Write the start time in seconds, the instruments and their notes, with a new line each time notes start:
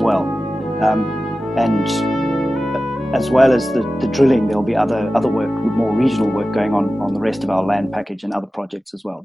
Already playing: tuba G#1, euphonium E3, trombone B3, french horn section C#4, trumpet section G#4
0.22 trombone C#4
0.60 euphonium E3, trombone B3, french horn section B3, trumpet section G#4
1.38 tuba A1, euphonium E3, trombone A3, french horn section C#4, trumpet section A4
2.17 tuba C#2, trombone E3
2.56 trumpet section B4
2.97 tuba D2, euphonium F#3, trombone F#3, french horn section D4, trumpet section C#5
3.40 trombone A3
3.81 tuba E2, euphonium G#3, trombone G#3, french horn section D4, trumpet section B4
4.69 tuba A1, euphonium A3, french horn section C#4, trombone C#4, trumpet section A4
5.60 euphonium A3
6.96 euphonium B3
7.40 euphonium C#4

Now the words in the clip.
well, um, and as well as the, the drilling, there'll be other other work, more regional work going on on the rest of our land package and other projects as well.